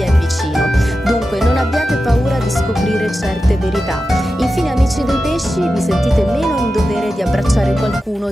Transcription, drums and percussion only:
0.07 pandeiro, shaker, surdo
0.25 pandeiro, shaker
0.39 pandeiro, shaker
0.54 pandeiro, shaker, surdo
0.74 pandeiro, shaker, surdo
0.92 pandeiro, shaker
1.06 pandeiro, surdo
1.22 pandeiro, shaker, surdo
1.41 pandeiro, shaker, surdo
1.58 pandeiro, shaker
1.73 pandeiro
1.89 pandeiro, shaker, surdo
2.09 pandeiro, shaker, surdo
2.27 pandeiro, shaker
2.41 pandeiro
2.56 pandeiro, shaker, surdo
2.76 pandeiro, shaker, surdo
2.95 pandeiro, shaker
3.08 pandeiro
3.24 pandeiro, shaker, surdo
3.43 pandeiro, shaker, surdo
3.61 pandeiro, shaker
3.76 pandeiro, shaker
3.90 pandeiro, shaker, surdo
4.09 pandeiro, shaker, surdo
4.28 pandeiro, shaker
4.42 pandeiro
4.58 pandeiro, shaker, surdo
4.77 pandeiro, shaker, surdo
4.95 pandeiro, shaker
5.09 pandeiro
5.25 pandeiro, shaker, surdo
5.44 pandeiro, shaker, surdo
5.62 pandeiro, shaker
5.76 pandeiro
5.91 pandeiro, shaker, surdo
6.11 pandeiro, shaker, surdo
6.29 pandeiro, shaker
6.42 pandeiro
6.58 pandeiro, shaker, surdo
6.78 pandeiro, shaker, surdo
6.96 pandeiro, shaker
7.11 pandeiro
7.26 pandeiro, shaker, surdo
7.46 pandeiro, shaker, surdo
7.64 pandeiro, shaker
7.78 pandeiro
7.94 pandeiro, shaker, surdo

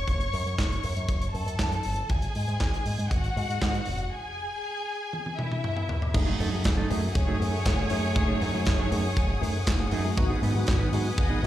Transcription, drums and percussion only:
0.08 kick, closed hi-hat
0.20 closed hi-hat
0.33 open hi-hat
0.47 closed hi-hat
0.58 kick, snare, clap
0.72 closed hi-hat
0.83 open hi-hat
0.97 closed hi-hat
1.09 kick, closed hi-hat
1.22 closed hi-hat
1.35 open hi-hat
1.48 closed hi-hat
1.59 kick, snare, clap
1.72 closed hi-hat
1.83 open hi-hat
1.96 closed hi-hat
2.09 kick, closed hi-hat
2.22 closed hi-hat
2.35 open hi-hat
2.49 closed hi-hat
2.60 kick, snare, clap
2.74 closed hi-hat
2.85 open hi-hat
2.99 closed hi-hat
3.11 kick, closed hi-hat
3.24 closed hi-hat
3.37 open hi-hat
3.50 closed hi-hat
3.62 kick, snare, clap
3.74 closed hi-hat
3.85 open hi-hat
3.98 closed hi-hat
5.13 high tom
5.26 high tom
5.39 mid tom
5.52 mid tom
5.64 mid tom
5.77 mid tom
5.89 floor tom
6.02 floor tom
6.14 kick, crash
6.40 open hi-hat
6.64 kick, snare, clap, closed hi-hat
6.91 open hi-hat
7.15 kick, closed hi-hat
7.42 open hi-hat
7.65 kick, snare, clap, closed hi-hat
7.90 open hi-hat
8.16 kick, closed hi-hat
8.41 open hi-hat
8.65 kick, snare, clap, closed hi-hat
8.92 open hi-hat
9.17 kick, closed hi-hat
9.43 open hi-hat
9.67 kick, snare, clap
9.91 open hi-hat
10.18 kick, closed hi-hat
10.43 open hi-hat
10.67 kick, snare, clap, closed hi-hat
10.93 open hi-hat
11.18 kick, closed hi-hat

